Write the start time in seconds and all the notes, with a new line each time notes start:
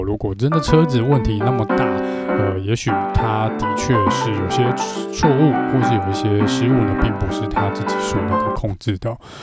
0.52 D4 D5 D6
0.68 B3 B4 B5
1.12 A3 A4 A5
1.40 G3 G4 G5
1.69 G2 C4 D4 F#4
2.28 G2 C4 D4 F#4
2.88 G1 G2 G4 G5
3.18 B3 D4 G4 A4 A5
3.48 D2 D3
3.62 B4 B5
3.77 B3 D4 G4
3.93 C5 C6
4.06 C2 C3 B4 B5
4.21 A4 A5
4.36 G3 E4 G4
4.50 G4 G5
4.65 G1 G2
4.80 A4 A5
4.95 G3 E4 G4
5.23 C2 C3 A4 A5
5.39 G4 G5
5.52 G3 D#4 F#4 G4 F#5
5.81 G1 G2 G4 G5
6.12 G3 D#4 G4
6.40 C2 C3
6.70 G3 D#4 G4
6.98 G1 G2
7.28 G3 D#4 G4
7.56 G1 G2 A4 A5
7.86 G3 D4 G4 B4 B5
8.16 D2 D3
8.31 C5 C6
8.46 G3 D4 G4